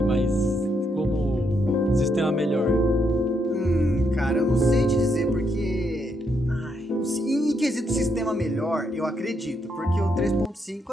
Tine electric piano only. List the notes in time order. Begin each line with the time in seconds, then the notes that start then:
Already playing: G3 C4 D4 F4 C5
1.66 G3 C4 D4 F4 B4
1.74 C5
2.00 A4 C5
2.17 C5 E5
2.33 B4 D5
2.50 A4 C5
2.65 G#3 C4 E4 F4 C5
2.71 A3
4.28 A3 C4 E4 F4 C5
4.60 A#3 C#4 F4 G#4 C5
5.26 A3 C4 E4 G4 B4
6.89 A3 C4 E4 G4 B4
7.87 A3 C4 E4 F4 B4
7.96 C5
9.70 A5 C6
9.84 F5 A5
10.02 D5 F5
10.16 G3 C4 D4 F4 C5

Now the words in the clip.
mas como sistema melhor. Hum, cara, eu não sei te dizer porque. Ai, em quesito sistema melhor, eu acredito, porque o 3.5